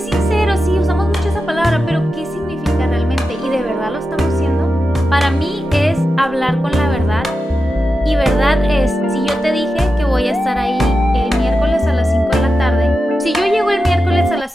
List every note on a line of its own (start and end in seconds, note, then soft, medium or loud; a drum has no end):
0.00 0.14 G#3 medium
0.00 0.10 C4 medium
0.00 0.14 C4 medium
0.00 0.12 D4 medium
0.00 0.14 F4 medium
0.00 0.14 A#4 medium
0.00 8.22 D5 medium
0.12 1.35 D#2 loud
0.12 4.15 D#3 medium
0.12 0.18 F#3 medium
0.12 4.15 A#3 medium
0.12 1.61 D4 medium
0.12 1.61 D#4 medium
0.12 4.15 F4 medium
0.12 1.61 F4 medium
0.12 8.22 G4 medium
0.12 1.62 A#4 loud
0.12 cajon bass loud
0.18 1.64 G3 loud
1.14 cajon slap loud
1.65 1.85 A#2 medium
1.65 cajon bass medium
1.90 2.11 D#3 loud
2.15 cajon slap soft
2.42 2.52 D#2 soft
2.65 3.28 D#2 medium
2.65 3.40 G3 medium
2.65 3.41 D4 medium
2.65 3.41 D#4 medium
2.65 3.41 F4 medium
2.65 3.18 A#4 medium
2.65 cajon bass medium
3.18 3.42 D5 medium
3.18 cajon slap loud
3.43 3.67 C5 medium
3.69 3.93 A#4 medium
3.94 4.42 G4 medium
4.18 5.42 E2 loud
4.18 8.22 E3 medium
4.18 5.67 G3 loud
4.18 5.67 C4 loud
4.18 8.21 C4 medium
4.18 5.68 D4 medium
4.18 5.68 E4 medium
4.18 6.20 A#4 medium
4.18 5.68 A#4 loud
4.18 cajon bass loud
4.95 cajon bass medium
5.21 cajon slap loud
5.72 5.92 G2 loud
5.72 cajon bass medium
5.97 6.18 E3 loud
6.22 8.24 C5 medium
6.22 cajon slap soft
6.48 6.69 E3 medium
6.72 6.94 E2 medium
6.72 7.84 G3 medium
6.72 7.84 C4 medium
6.72 7.85 D4 medium
6.72 7.85 E4 medium
6.72 7.86 A#4 medium
6.72 cajon bass medium
6.99 7.19 E2 medium
7.25 8.28 E5 loud
7.25 cajon slap loud
7.50 7.70 D2 medium
7.75 7.96 A1 medium
8.01 8.21 G#1 medium
8.25 8.88 G1 loud
8.25 8.81 G3 medium
8.25 11.28 G3 medium
8.25 8.82 A#3 medium
8.25 11.28 A#3 medium
8.25 11.28 D4 medium
8.25 8.82 D4 medium
8.25 11.28 F4 medium
8.25 8.82 F4 medium
8.25 8.82 A4 loud
8.25 9.28 D5 loud
8.25 11.28 A5 medium
8.25 cajon bass loud
9.01 10.31 G3 medium
9.01 10.32 A#3 medium
9.01 10.32 D4 medium
9.01 10.33 F4 medium
9.01 10.33 A#4 medium
9.28 10.32 D5 loud
9.28 cajon slap loud
9.79 10.20 A#1 loud
9.79 cajon bass medium
10.30 11.33 G5 loud
10.30 cajon slap soft
10.55 10.65 A#1 soft
10.79 11.21 A#1 loud
10.79 11.29 G3 medium
10.79 11.31 A#3 medium
10.79 11.31 D4 medium
10.79 11.31 F4 medium
10.79 11.32 A4 medium
10.79 cajon bass loud
11.30 11.72 A1 loud
11.30 12.12 G3 medium
11.30 12.32 A3 medium
11.30 12.12 B3 medium
11.30 12.32 C#4 medium
11.30 12.12 C#4 medium
11.30 12.13 E4 medium
11.30 12.32 G4 medium
11.30 12.13 A4 medium
11.30 12.35 E5 loud
11.30 cajon slap loud
11.82 12.23 D#2 medium
12.32 12.94 D2 loud
12.32 12.88 A3 loud
12.32 14.40 C4 medium
12.32 12.88 C4 medium
12.32 14.40 D4 medium
12.32 12.89 D4 medium
12.32 14.40 F4 medium
12.32 12.89 F4 medium
12.32 12.89 A4 loud
12.32 13.35 D5 loud
12.32 cajon bass loud
13.08 13.83 A3 medium
13.08 13.83 C4 medium
13.08 13.83 D4 medium
13.08 13.84 F4 medium
13.08 13.84 A4 medium
13.35 14.38 F5 loud
13.35 cajon slap loud
13.85 14.26 F2 loud
13.85 cajon bass medium
14.10 14.40 A3 medium
14.10 14.40 C4 medium
14.10 14.40 D4 medium
14.10 14.40 F4 medium
14.10 14.40 G4 medium
14.36 14.40 A5 loud
14.36 cajon slap soft